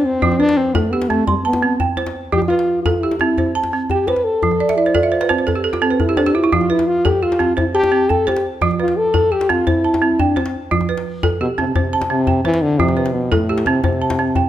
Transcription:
Already playing: balafon C5 G5
0.05 french horn C4
0.22 balafon F3 F4, djembe bass
0.32 djembe tone
0.39 french horn D4, balafon B4
0.49 djembe slap
0.57 french horn C4
0.74 french horn A3, balafon A4, djembe slap, djembe tone, djembe bass
0.91 french horn B3, balafon G4
1.02 djembe slap
1.09 french horn A3, balafon C4, djembe slap, djembe tone
1.19 djembe slap
1.27 french horn G3, balafon C6, djembe slap, djembe bass
1.45 french horn B3, balafon A5
1.53 djembe slap, djembe tone
1.63 balafon C4
1.80 balafon G5, djembe slap, djembe bass
1.97 balafon C5, djembe tone
2.06 djembe slap
2.32 balafon F3 F4, french horn G4, djembe bass
2.42 djembe slap, djembe tone
2.48 french horn F4, balafon B4, djembe slap
2.59 djembe slap
2.83 french horn F4, balafon A4, djembe tone, djembe bass
3.01 french horn E4, balafon G4
3.11 djembe slap
3.18 balafon C4, french horn E4, djembe tone
3.29 djembe slap
3.38 balafon C5, djembe slap, djembe bass
3.46 djembe slap
3.55 balafon A5
3.63 djembe slap, djembe tone
3.73 balafon C4
3.81 djembe slap
3.90 french horn G4, balafon G5, djembe slap, djembe bass
4.07 french horn B4, balafon C5, djembe tone
4.16 djembe slap
4.24 french horn A4
4.43 balafon F3, djembe bass
4.51 djembe slap, djembe tone
4.60 balafon D5, djembe slap
4.69 balafon E5, djembe slap
4.77 french horn E4, balafon D5
4.86 balafon C5
4.95 french horn F4, balafon A4 D5, djembe tone, djembe bass
5.03 balafon E5
5.12 balafon C5
5.21 balafon B4, djembe slap
5.29 balafon C4 C5, djembe tone
5.38 balafon C5, djembe slap
5.47 balafon A4, djembe slap, djembe bass
5.56 balafon G4, djembe slap
5.64 balafon A4
5.73 balafon F4, djembe slap, djembe tone
5.82 balafon C4 A4, french horn C4
5.90 balafon B4
6.00 french horn E4, balafon A4, djembe slap, djembe bass
6.09 balafon G4
6.17 french horn D4, balafon A4 C5, djembe tone
6.26 balafon G4, djembe slap
6.35 french horn E4, balafon F4
6.44 balafon E4
6.52 balafon F3 F4, french horn F4, djembe bass
6.61 djembe slap, djembe tone
6.70 french horn E4, balafon B4, djembe slap
6.79 djembe slap
6.87 french horn F4
7.05 french horn G4, balafon A4, djembe tone, djembe bass
7.23 french horn F4, balafon G4
7.32 djembe slap
7.39 balafon C4, djembe tone
7.57 french horn E4, balafon C5, djembe slap, djembe bass
7.66 djembe slap
7.74 french horn G4, balafon A5
7.84 djembe slap, djembe tone
7.92 balafon C4
8.01 djembe slap
8.09 french horn A4, balafon G5, djembe slap, djembe bass
8.27 french horn G4, balafon C5, djembe tone
8.36 djembe slap
8.61 balafon F3 F4, djembe slap, djembe bass
8.71 djembe tone
8.80 french horn F4, balafon B4
8.88 djembe slap
8.97 french horn A4
9.06 djembe slap
9.14 balafon A4, djembe slap, djembe tone, djembe bass
9.32 balafon G4, french horn G4
9.41 djembe slap
9.49 balafon C4, french horn F4, djembe slap, djembe tone
9.59 djembe slap
9.67 french horn E4, balafon C5, djembe slap, djembe bass
9.85 balafon A5, djembe slap
9.94 djembe slap, djembe tone
10.02 balafon C4
10.11 djembe slap
10.20 french horn D4, balafon G5, djembe slap, djembe bass
10.36 french horn C4, balafon C5, djembe slap, djembe tone
10.46 djembe slap
10.71 balafon F3 F4, djembe bass
10.81 djembe slap, djembe tone
10.89 balafon B4, djembe slap
10.97 djembe slap
11.23 balafon A4, djembe tone, djembe bass
11.40 french horn B2, balafon G4
11.58 french horn C3, balafon C4, djembe tone
11.67 french horn C3, djembe slap
11.74 french horn C3, balafon C5, djembe slap, djembe bass
11.82 french horn C3, djembe slap
11.89 french horn C3, balafon A5
11.96 french horn C3
12.01 djembe slap, djembe tone
12.10 french horn C3, balafon C4
12.19 djembe slap
12.27 balafon G5, djembe slap, djembe bass
12.45 french horn E3, balafon C5, djembe tone
12.54 djembe slap
12.62 french horn D3
12.79 french horn C3, balafon F3 F4, djembe bass
12.88 djembe slap, djembe tone
12.97 balafon B4, djembe slap
13.06 djembe slap
13.13 french horn B2
13.32 french horn A2, balafon A4, djembe tone, djembe bass
13.49 balafon G4
13.58 djembe slap
13.66 french horn C3, balafon C4, djembe tone
13.75 djembe slap
13.84 french horn C3, balafon C5, djembe slap, djembe bass
13.93 djembe slap
14.02 balafon A5
14.10 djembe slap, djembe tone
14.19 balafon C4
14.27 djembe slap
14.35 balafon G5, djembe slap, djembe bass

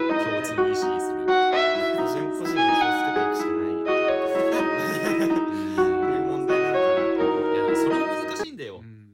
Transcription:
Already playing: harp E4 F#4 G#4, violin B4
0.09 harp D#4, violin D#5
0.58 harp F#4
0.82 harp D#4
1.28 harp F#4, violin F#5
1.52 violin E5
1.75 harp E4
1.98 harp D#4
2.45 harp E4
2.57 violin G#5
2.68 harp D#4
2.81 violin F#5
3.16 harp G#4
3.39 harp E4
3.87 harp F#4, violin D#5
4.08 violin C#5
4.30 violin C#5
4.35 harp E4
4.53 violin D#5
4.59 harp D#4
5.06 harp E4
5.30 harp D#4
5.78 harp F#4
6.02 harp E4
6.49 harp F#4, violin D#5
6.74 violin C#5
6.97 harp E4
7.18 harp D#4, violin A#4
7.43 violin A#4
7.68 harp E4
7.91 harp D#4, violin D#5
8.39 harp G#4

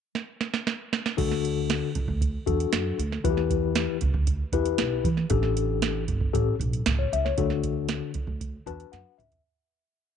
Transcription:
0.15 snare
0.41 snare
0.54 snare
0.67 snare
0.93 snare
1.06 snare
1.17 upright bass D2, tine electric piano D3 D4 F#4 A4, kick, crash
1.32 snare
1.45 closed hi-hat
1.70 snare, closed hi-hat
1.95 upright bass C#2, kick, closed hi-hat
2.08 upright bass D2, kick
2.21 kick, closed hi-hat
2.46 upright bass E2, tine electric piano D4 F#4 A4, kick, closed hi-hat
2.60 closed hi-hat
2.73 upright bass F#2, snare, closed hi-hat
2.99 upright bass D2, closed hi-hat
3.12 snare
3.24 upright bass E2, tine electric piano E3 E4 F#4 B4, kick, closed hi-hat
3.30 tine electric piano G4
3.37 snare
3.50 kick, closed hi-hat
3.75 snare, closed hi-hat
4.01 upright bass C#2, kick, closed hi-hat
4.14 upright bass D2, kick
4.27 kick, closed hi-hat
4.52 upright bass E2, tine electric piano E4 G4 B4, kick, closed hi-hat
4.65 closed hi-hat
4.78 upright bass B1, snare, closed hi-hat
5.04 upright bass E3, kick, closed hi-hat
5.17 snare
5.30 upright bass A1, tine electric piano A2 D4 G4 A4, kick, closed hi-hat
5.43 snare
5.57 closed hi-hat
5.82 snare, closed hi-hat
6.08 upright bass G1, kick, closed hi-hat
6.21 kick
6.34 upright bass A1, tine electric piano A2 C#4 G4 A4, kick, closed hi-hat
6.59 upright bass B1, kick, closed hi-hat
6.73 closed hi-hat
6.86 upright bass C#2, snare, closed hi-hat
6.99 tine electric piano C#5
7.12 upright bass C#2, tine electric piano E5, closed hi-hat
7.25 tine electric piano C#5, snare
7.38 upright bass D2, tine electric piano D3 D4 F#4 A4, kick, closed hi-hat
7.50 snare
7.63 kick, closed hi-hat
7.89 snare, closed hi-hat
8.14 upright bass C#2, kick, closed hi-hat
8.27 upright bass D2, kick
8.41 kick, closed hi-hat
8.66 upright bass E2, tine electric piano D4 F#4 B4 A5, kick, closed hi-hat
8.80 closed hi-hat
8.92 upright bass F#2, tine electric piano F#5, snare, closed hi-hat
9.18 upright bass C#2, tine electric piano E5, closed hi-hat, mid tom
9.32 closed hi-hat, floor tom

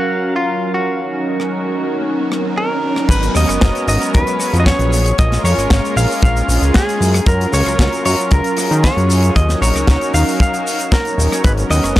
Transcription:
Already playing: analog synth pad F#3 C#4 A#4 F5, string section F#3 A#4 F5, clean electric guitar F#4, riser
0.36 clean electric guitar F4
0.74 clean electric guitar F#4
1.00 string section D#3 C#4 F#4, analog synth pad F#3 C#4 D#4 A#4
1.40 cross-stick
2.32 cross-stick
2.58 clean electric guitar A#4
2.96 cross-stick
3.08 analog synth bass G#1, analog synth pad F#3 B3 C#4 A#4, string section G#3 B3 F#4 C#5 A#5, clean electric guitar B4, kick, closed hi-hat, crash, shaker
3.23 closed hi-hat, shaker
3.35 analog synth bass D#2, clean electric guitar D#5, cross-stick, open hi-hat, shaker
3.49 analog synth bass F#1, cross-stick, closed hi-hat, shaker
3.61 analog synth bass F#1, kick, snare, closed hi-hat, shaker
3.75 closed hi-hat, shaker
3.87 analog synth bass G#1, clean electric guitar D#5, open hi-hat, shaker
4.02 closed hi-hat, shaker
4.14 analog synth bass D#2, clean electric guitar B4, kick, closed hi-hat, shaker
4.27 closed hi-hat, shaker
4.39 analog synth pad F#3 B3 C#4 G#4, cross-stick, open hi-hat, shaker
4.53 analog synth bass F2, closed hi-hat, shaker
4.60 clean electric guitar D#5
4.66 clean electric guitar C#5, kick, snare, closed hi-hat, shaker
4.79 analog synth bass A#1, closed hi-hat, shaker
4.92 string section A#3 G#4, open hi-hat, shaker
5.06 closed hi-hat, shaker
5.17 analog synth bass A#1, analog synth pad G#3 C#4 F4 A#4, clean electric guitar D#5, kick, closed hi-hat, shaker
5.32 snare, closed hi-hat, shaker
5.44 analog synth bass F2, clean electric guitar C#5, cross-stick, open hi-hat, shaker
5.58 analog synth bass G#1, cross-stick, closed hi-hat, shaker
5.70 analog synth bass G#1, kick, snare, closed hi-hat, shaker
5.85 closed hi-hat, shaker
5.96 analog synth bass A#1, clean electric guitar F5, open hi-hat, shaker
6.10 open hi-hat, shaker
6.22 analog synth bass A#1, clean electric guitar F5, kick, closed hi-hat, shaker
6.37 closed hi-hat, shaker
6.48 analog synth bass A#1, analog synth pad G#3 C#4 F4 G#4, open hi-hat, shaker
6.62 analog synth bass C#2, closed hi-hat, shaker
6.74 clean electric guitar G#4, kick, snare, closed hi-hat, shaker
6.89 closed hi-hat, shaker
7.01 analog synth bass F#2, string section F#3 F4 A#4, open hi-hat, shaker
7.14 cross-stick, closed hi-hat, shaker
7.26 analog synth bass F#2, analog synth pad F#3 C#4 F4 A#4, clean electric guitar A#4, kick, closed hi-hat, shaker
7.41 closed hi-hat, shaker
7.53 analog synth bass C#2, clean electric guitar C#5, cross-stick, open hi-hat, shaker
7.66 analog synth bass C#2, cross-stick, closed hi-hat, shaker
7.79 analog synth bass C#2, kick, snare, closed hi-hat, shaker
7.93 closed hi-hat, shaker
8.05 analog synth bass F#2, clean electric guitar C#5, open hi-hat, shaker
8.18 closed hi-hat, shaker
8.31 analog synth bass C#2, clean electric guitar A#4, kick, closed hi-hat, shaker
8.44 closed hi-hat, shaker
8.56 analog synth pad F#3 C#4 F4 G#4, cross-stick, open hi-hat, shaker
8.71 analog synth bass D#3, closed hi-hat, shaker
8.84 clean electric guitar C#5, kick, snare, closed hi-hat, shaker
8.97 analog synth bass F#2, closed hi-hat, shaker
9.10 open hi-hat, shaker
9.23 closed hi-hat, shaker
9.35 analog synth bass D#2, analog synth pad F#3 C#4 D#4 A#4, string section D#4 F#4 C#5, clean electric guitar D#5, kick, closed hi-hat, shaker
9.49 snare, closed hi-hat, shaker
9.62 analog synth bass A#1, clean electric guitar C#5, cross-stick, open hi-hat, shaker
9.75 analog synth bass C#2, cross-stick, closed hi-hat, shaker
9.87 analog synth bass C#2, kick, snare, closed hi-hat, shaker
10.01 closed hi-hat, shaker
10.14 analog synth bass D#2, clean electric guitar F5, open hi-hat, shaker
10.28 open hi-hat, shaker
10.40 clean electric guitar F5, kick, closed hi-hat, shaker
10.54 closed hi-hat, shaker
10.67 open hi-hat, shaker
10.79 closed hi-hat, shaker
10.92 clean electric guitar A#4, kick, snare, closed hi-hat, shaker
11.05 analog synth pad F#3 C#4 D#4 C#5, closed hi-hat, shaker
11.18 analog synth bass D#1, open hi-hat, shaker
11.32 cross-stick, closed hi-hat, shaker
11.43 analog synth bass G#1, analog synth pad F#3 B3 C#4 A#4, string section G#3 B3 F#4 A#5, clean electric guitar B4, kick, closed hi-hat, shaker
11.58 closed hi-hat, shaker
11.70 analog synth bass D#2, clean electric guitar D#5, cross-stick, open hi-hat, shaker
11.84 analog synth bass F#1, cross-stick, closed hi-hat, shaker
11.96 snare

